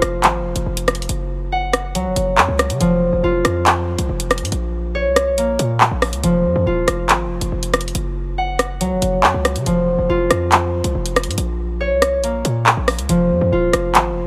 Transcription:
0.00 0.25 F1 loud
0.00 1.14 F3 medium
0.00 1.74 A#3 medium
0.00 1.58 F4 medium
0.00 cross-stick loud
0.00 closed hi-hat medium
0.24 0.41 G#1 loud
0.24 clap loud
0.24 closed hi-hat medium
0.40 0.55 F1 loud
0.56 0.66 F1 loud
0.56 closed hi-hat medium
0.66 1.08 F1 loud
0.77 closed hi-hat loud
0.88 cross-stick loud
0.88 closed hi-hat medium
0.95 closed hi-hat medium
1.02 closed hi-hat medium
1.09 1.96 F#1 loud
1.09 closed hi-hat medium
1.52 2.87 F#5 medium
1.73 cross-stick loud
1.73 closed hi-hat medium
1.95 2.07 C#2 loud
1.95 2.86 F#3 medium
1.95 closed hi-hat medium
2.06 2.16 F#1 loud
2.16 2.39 F#1 loud
2.16 closed hi-hat medium
2.38 2.48 F#2 loud
2.38 clap loud
2.48 2.71 C#2 loud
2.59 cross-stick loud
2.59 closed hi-hat medium
2.70 2.80 C#3 loud
2.70 closed hi-hat medium
2.81 3.11 F1 loud
2.81 4.57 F3 medium
2.81 closed hi-hat medium
3.13 3.23 F1 loud
3.23 3.44 F1 loud
3.23 5.76 F4 medium
3.45 3.96 F2 loud
3.45 cross-stick loud
3.45 closed hi-hat medium
3.66 clap loud
3.66 closed hi-hat medium
3.98 4.09 C2 loud
3.98 closed hi-hat medium
4.09 4.43 F1 loud
4.20 closed hi-hat loud
4.31 cross-stick loud
4.31 closed hi-hat medium
4.38 4.52 G#2 loud
4.38 closed hi-hat medium
4.45 closed hi-hat medium
4.52 5.07 A#1 loud
4.52 closed hi-hat medium
4.95 6.86 C#5 loud
5.06 5.34 C2 loud
5.16 cross-stick loud
5.16 closed hi-hat medium
5.32 5.58 A#1 loud
5.38 8.59 A#3 loud
5.38 closed hi-hat medium
5.59 5.90 A#2 loud
5.59 closed hi-hat medium
5.81 clap loud
5.91 6.14 A#1 loud
6.02 cross-stick loud
6.02 open hi-hat medium
6.13 6.23 C#2 loud
6.13 closed hi-hat medium
6.24 6.46 F1 loud
6.24 8.00 F3 medium
6.24 closed hi-hat medium
6.45 6.55 F2 loud
6.56 6.66 F2 loud
6.66 6.87 D#1 loud
6.66 8.44 F4 medium
6.88 7.11 F1 loud
6.88 cross-stick loud
6.88 closed hi-hat medium
7.09 7.27 G#1 loud
7.09 clap loud
7.09 closed hi-hat medium
7.25 7.41 F1 loud
7.41 7.52 F1 loud
7.41 closed hi-hat medium
7.52 7.93 F1 loud
7.63 closed hi-hat medium
7.74 cross-stick loud
7.74 closed hi-hat medium
7.81 closed hi-hat medium
7.88 closed hi-hat medium
7.95 8.82 F#1 loud
7.95 closed hi-hat medium
8.38 9.72 F#5 loud
8.59 cross-stick loud
8.59 closed hi-hat medium
8.80 8.93 C#2 loud
8.80 9.71 F#3 medium
8.80 closed hi-hat medium
8.91 9.02 F#1 loud
9.02 9.25 F#1 loud
9.02 closed hi-hat medium
9.23 9.34 F#2 loud
9.23 clap loud
9.34 9.57 C#2 loud
9.45 cross-stick loud
9.45 closed hi-hat medium
9.56 9.66 C#3 loud
9.56 closed hi-hat medium
9.66 9.97 F1 loud
9.66 11.43 F3 medium
9.66 closed hi-hat medium
9.99 10.09 F1 loud
10.09 10.30 F1 loud
10.09 12.62 F4 loud
10.31 10.82 F2 loud
10.31 cross-stick loud
10.31 closed hi-hat medium
10.52 clap loud
10.52 closed hi-hat medium
10.84 10.95 C2 loud
10.84 closed hi-hat medium
10.95 11.29 F1 loud
11.06 closed hi-hat medium
11.16 cross-stick loud
11.16 closed hi-hat medium
11.23 11.37 G#2 loud
11.23 closed hi-hat medium
11.31 closed hi-hat medium
11.38 11.93 A#1 loud
11.38 closed hi-hat medium
11.81 13.72 C#5 loud
11.91 12.20 C2 loud
12.02 cross-stick loud
12.02 closed hi-hat medium
12.18 12.44 A#1 loud
12.23 14.26 A#3 medium
12.23 closed hi-hat medium
12.45 12.76 A#2 loud
12.45 closed hi-hat medium
12.66 clap loud
12.77 13.00 A#1 loud
12.88 cross-stick loud
12.88 open hi-hat medium
12.99 13.09 C#2 loud
12.99 closed hi-hat medium
13.09 13.32 F1 loud
13.09 14.26 F3 medium
13.09 closed hi-hat medium
13.31 13.41 F2 loud
13.41 13.52 F2 loud
13.52 13.73 D#1 loud
13.52 14.26 F4 medium
13.73 13.96 F1 loud
13.73 cross-stick loud
13.73 closed hi-hat medium
13.95 14.13 G#1 loud
13.95 clap loud
13.95 closed hi-hat medium
14.11 14.26 F1 loud

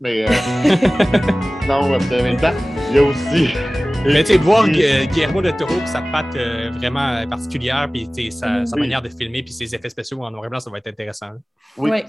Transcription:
0.25 0.36 B1 medium
0.25 1.42 B2 medium
0.25 1.59 F#4 medium
0.25 0.37 B4 medium
0.25 kick loud
0.25 closed hi-hat medium
0.36 0.46 D#5 medium
0.46 0.63 B2 medium
0.46 0.56 B4 medium
0.46 closed hi-hat medium
0.55 0.64 E5 medium
0.64 0.73 D#2 medium
0.64 0.84 C#5 medium
0.64 snare loud
0.64 closed hi-hat medium
0.83 1.02 D#2 medium
0.83 1.59 F#3 medium
0.83 0.95 B4 medium
0.83 kick medium
0.83 closed hi-hat medium
0.95 1.03 D#5 medium
1.03 1.21 B1 medium
1.03 1.60 D#4 medium
1.03 1.13 B4 medium
1.03 kick medium
1.03 closed hi-hat medium
1.13 1.23 F#4 medium
1.23 1.40 F#2 medium
1.23 1.60 A3 medium
1.23 1.41 B4 medium
1.23 kick medium
1.23 closed hi-hat medium
1.41 1.60 F#2 medium
1.41 1.60 G#4 medium
1.41 kick medium
1.41 snare soft
1.41 closed hi-hat medium
1.60 1.70 F#1 medium
1.60 2.37 F#2 medium
1.60 1.70 A4 medium
1.60 2.94 A4 medium
1.60 kick medium
1.60 closed hi-hat medium
1.70 1.81 C#5 medium
1.80 1.98 F#2 medium
1.80 1.90 A4 medium
1.80 snare soft
1.80 closed hi-hat medium
1.90 1.99 E5 medium
1.99 2.09 B1 medium
1.99 2.17 C#5 medium
1.99 snare loud
1.99 closed hi-hat medium
2.17 2.37 B1 medium
2.17 2.94 F#3 medium
2.17 2.28 B4 medium
2.17 kick medium
2.17 closed hi-hat medium
2.28 2.37 D#5 medium
2.37 2.56 F#1 medium
2.37 2.56 A2 medium
2.37 2.48 C#5 medium
2.37 kick medium
2.37 closed hi-hat medium
2.47 2.57 G#4 medium
2.56 2.76 D#2 medium
2.56 2.75 G#2 medium
2.56 2.77 C#5 medium
2.56 kick medium
2.56 closed hi-hat medium
2.75 2.95 F#2 medium
2.75 2.96 A4 medium
2.75 kick medium
2.75 closed hi-hat medium
2.95 3.05 E1 medium
2.95 3.72 E2 medium
2.95 3.51 E3 medium
2.95 5.68 G#3 medium
2.95 4.30 D#4 soft
2.95 4.34 G#4 medium
2.95 3.06 B4 medium
2.95 kick loud
2.95 closed hi-hat medium
3.06 3.16 D#5 medium
3.15 3.33 E2 medium
3.15 3.26 B4 medium
3.15 snare soft
3.15 closed hi-hat medium
3.26 3.36 E5 medium
3.35 3.44 G#1 medium
3.35 3.55 C#5 medium
3.35 snare loud
3.35 closed hi-hat medium
3.52 3.72 G#1 medium
3.52 4.89 E3 medium
3.52 3.65 B4 medium
3.52 kick medium
3.52 closed hi-hat medium
3.65 3.74 D#5 medium
3.73 3.92 E1 medium
3.73 3.93 E2 medium
3.73 3.84 B4 medium
3.73 kick medium
3.73 closed hi-hat medium
3.84 3.93 G#4 medium
3.93 4.11 B1 medium
3.93 4.12 F#2 medium
3.93 4.12 B4 medium
3.93 kick medium
3.93 closed hi-hat medium
4.13 4.32 G#2 medium
4.13 4.32 G#4 medium
4.13 kick medium
4.13 closed hi-hat medium
4.32 4.41 A1 medium
4.32 5.09 A2 medium
4.32 5.66 G#4 medium
4.32 4.42 A4 medium
4.32 kick loud
4.32 closed hi-hat medium
4.42 4.51 C#5 medium
4.51 4.70 A2 medium
4.51 4.61 A4 medium
4.51 high tom soft
4.61 4.70 E5 medium
4.70 4.80 C#2 medium
4.70 4.90 C#5 medium
4.90 5.08 C#2 medium
4.90 5.74 E3 medium
4.90 4.99 B4 medium
4.90 mid tom medium
4.99 5.10 C#5 medium
5.10 5.27 A1 medium
5.10 5.29 A2 medium
5.10 5.19 B4 medium
5.10 kick medium
5.10 snare medium
5.19 5.29 G#4 medium
5.28 5.48 F#1 medium
5.28 5.47 G#2 medium
5.28 5.48 C#5 medium
5.28 floor tom medium
5.48 5.65 F#2 medium
5.48 5.68 A4 medium
5.66 9.79 E2 medium
5.66 9.78 E2 medium
5.66 5.78 E4 medium
5.66 snare medium
5.66 splash medium
5.71 5.75 G#4 medium
5.75 9.88 E3 medium
5.75 9.88 B4 medium
5.79 9.88 E5 medium
5.85 6.24 G#3 medium
6.05 6.24 G#4 soft
6.24 9.87 G#4 medium
6.30 9.90 B4 medium
6.36 9.93 E5 medium

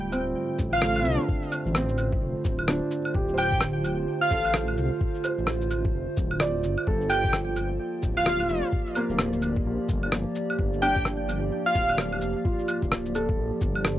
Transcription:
0.00 0.34 D1 medium
0.00 6.86 D3 medium
0.00 0.89 G3 medium
0.00 6.87 A3 medium
0.00 8.32 F4 medium
0.00 0.52 D5 medium
0.12 1.00 C4 medium
0.12 cabasa medium
0.12 claves soft
0.12 shaker medium
0.38 7.95 C5 loud
0.59 1.04 A1 loud
0.59 kick loud
0.59 cabasa medium
0.59 shaker medium
0.73 1.20 F5 loud
0.73 claves medium
0.82 2.05 A3 medium
0.82 cross-stick loud
0.96 claves medium
1.01 1.74 C4 medium
1.01 cabasa medium
1.01 shaker medium
1.05 1.18 C2 loud
1.15 2.33 D4 medium
1.29 kick loud
1.43 shaker soft
1.52 cabasa medium
1.52 claves medium
1.52 shaker medium
1.66 2.20 A1 medium
1.66 shaker soft
1.75 2.98 C4 medium
1.75 cross-stick loud
1.89 cabasa soft
1.98 cabasa medium
1.98 claves soft
1.98 shaker medium
2.12 kick loud
2.22 2.35 F1 medium
2.45 2.67 D1 medium
2.45 kick loud
2.45 cabasa medium
2.45 shaker medium
2.59 claves medium
2.68 2.81 D1 medium
2.68 3.91 D4 medium
2.68 cross-stick loud
2.91 cabasa medium
2.91 shaker medium
3.05 claves medium
3.14 4.06 D1 loud
3.14 4.38 G4 medium
3.14 kick loud
3.28 shaker soft
3.34 4.50 C5 medium
3.34 cabasa medium
3.34 claves medium
3.34 shaker medium
3.38 3.63 G5 loud
3.52 kick loud
3.52 shaker soft
3.61 cross-stick loud
3.84 cabasa medium
3.84 claves soft
3.84 shaker medium
4.21 4.54 F5 loud
4.31 4.76 A1 loud
4.31 5.54 A4 medium
4.31 kick loud
4.31 cabasa medium
4.31 shaker medium
4.45 claves medium
4.54 cross-stick loud
4.68 claves medium
4.77 4.90 C2 loud
4.77 cabasa medium
4.77 shaker medium
5.01 kick loud
5.15 shaker soft
5.24 6.47 C5 medium
5.24 cabasa medium
5.24 claves medium
5.24 shaker medium
5.38 5.93 A1 loud
5.38 shaker soft
5.47 cross-stick loud
5.61 cabasa soft
5.71 cabasa medium
5.71 claves soft
5.71 shaker medium
5.85 kick loud
5.94 6.07 F1 medium
6.17 6.66 D1 medium
6.17 kick loud
6.17 cabasa medium
6.17 shaker medium
6.31 claves medium
6.40 7.06 D5 medium
6.40 cross-stick loud
6.63 6.77 G1 loud
6.63 cabasa medium
6.63 shaker medium
6.78 claves medium
6.87 7.79 G1 loud
6.87 13.99 F3 medium
6.87 8.10 A4 medium
6.87 kick loud
7.01 shaker soft
7.10 7.34 G5 loud
7.10 cabasa medium
7.10 claves medium
7.10 shaker medium
7.15 13.99 A#3 medium
7.24 kick loud
7.24 shaker soft
7.33 cross-stick loud
7.56 cabasa medium
7.56 claves soft
7.56 shaker medium
7.91 13.99 G4 medium
8.03 8.48 D1 loud
8.03 kick loud
8.03 cabasa medium
8.03 shaker medium
8.17 8.64 F5 loud
8.17 claves medium
8.26 9.49 F4 medium
8.26 13.99 D5 medium
8.26 cross-stick loud
8.40 claves medium
8.49 8.62 F1 loud
8.49 cabasa medium
8.49 shaker medium
8.73 kick loud
8.86 shaker soft
8.95 10.19 A#3 medium
8.95 cabasa medium
8.95 claves medium
8.95 shaker medium
9.10 9.64 D1 loud
9.10 shaker soft
9.19 cross-stick loud
9.33 cabasa soft
9.42 cabasa medium
9.42 claves soft
9.42 shaker medium
9.56 kick medium
9.66 9.79 A#1 medium
9.89 10.11 G1 medium
9.89 kick loud
9.89 cabasa medium
9.89 shaker medium
10.03 claves medium
10.12 10.25 G1 medium
10.12 cross-stick loud
10.35 cabasa medium
10.35 shaker soft
10.50 claves medium
10.59 11.51 G1 medium
10.59 kick loud
10.73 shaker soft
10.82 12.05 D4 medium
10.82 11.07 G5 loud
10.82 cabasa medium
10.82 claves medium
10.82 shaker medium
10.96 kick loud
10.96 shaker soft
11.05 cross-stick loud
11.29 cabasa medium
11.29 claves soft
11.29 shaker medium
11.66 11.99 F5 loud
11.75 12.21 D1 loud
11.75 kick loud
11.75 cabasa medium
11.75 shaker medium
11.89 claves medium
11.98 cross-stick loud
12.12 claves medium
12.21 12.35 F1 loud
12.21 cabasa medium
12.21 shaker medium
12.45 13.68 F4 medium
12.45 kick loud
12.59 shaker soft
12.68 cabasa medium
12.68 claves medium
12.68 shaker medium
12.82 13.37 D1 loud
12.82 kick medium
12.82 shaker soft
12.92 cross-stick loud
13.06 cabasa soft
13.15 13.99 A4 medium
13.15 cabasa medium
13.15 claves soft
13.15 shaker medium
13.29 kick loud
13.38 13.51 A#1 medium
13.61 13.99 G1 medium
13.61 kick loud
13.61 cabasa medium
13.61 shaker medium
13.75 claves medium
13.85 cross-stick loud

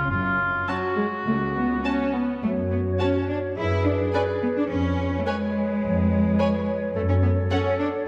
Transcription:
0.10 0.56 F#1 soft
0.10 0.59 F#2 medium
0.10 0.70 F4 medium
0.68 0.95 F#3 soft
0.68 0.76 C#4 soft
0.68 2.14 F#4 soft
0.68 0.77 A5 soft
0.97 1.05 G#3 soft
1.27 1.75 C#2 soft
1.27 1.35 A3 soft
1.56 1.84 B3 soft
1.84 1.92 C#4 soft
1.84 2.13 C#4 medium
1.84 1.93 A5 soft
2.14 2.43 B3 soft
2.42 2.90 F#2 soft
2.42 2.51 A3 medium
2.42 3.59 F#4 soft
2.42 3.53 C#5 soft
2.71 2.79 B3 medium
2.99 3.28 C#4 soft
2.99 3.08 F#4 soft
2.99 3.08 C#5 soft
2.99 3.07 A5 soft
3.29 3.37 D4 soft
3.57 4.04 F#2 soft
3.57 3.84 E4 medium
3.57 4.69 G#4 soft
3.57 4.70 B4 soft
3.85 4.13 D4 medium
4.13 4.22 C#4 medium
4.13 4.21 B4 soft
4.13 4.22 D5 soft
4.13 4.22 G#5 soft
4.42 4.47 B3 medium
4.57 4.70 D4 medium
4.69 5.17 F2 soft
4.69 5.18 C#4 medium
4.69 6.91 B4 soft
4.69 8.04 C#5 soft
5.19 5.26 A3 soft
5.26 6.95 G#3 medium
5.26 5.34 B4 soft
5.26 5.34 C#5 soft
5.26 5.35 G#5 soft
5.83 6.30 F2 soft
6.39 6.47 B4 soft
6.39 6.47 C#5 soft
6.39 6.48 G#5 soft
6.95 7.42 F#2 soft
6.95 7.01 A3 medium
6.95 8.07 A4 soft
7.09 7.15 C#4 medium
7.23 7.31 B3 medium
7.51 7.79 C#4 medium
7.51 7.59 A4 soft
7.51 7.59 C#5 soft
7.51 7.59 F#5 soft
7.79 7.87 D4 medium

